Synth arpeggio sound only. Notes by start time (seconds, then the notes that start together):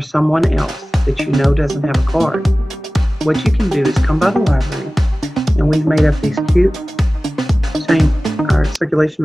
0.43 G4
1.19 D#4
1.33 C4
1.44 A#3
1.70 G4
1.84 D#4
1.95 C4
2.20 A#3
2.34 G4
2.45 G4
3.21 D#4
3.35 C4
3.46 A#3
3.71 G4
3.85 D#4
3.96 C4
4.22 A#3
4.36 G4
4.47 D#4
5.23 D4
5.37 C4
5.48 A3
5.73 D#4
5.87 D4
5.98 C4
6.23 A3
6.37 D#4
6.49 D#4
7.24 D4
7.38 C4
7.49 A3
7.75 D#4
7.89 D4
8.00 C4
8.25 A3
8.39 D#4
8.50 G4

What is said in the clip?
someone else that you know doesn't have a card. What you can do is come by the library and we've made up these cute Shane, our circulation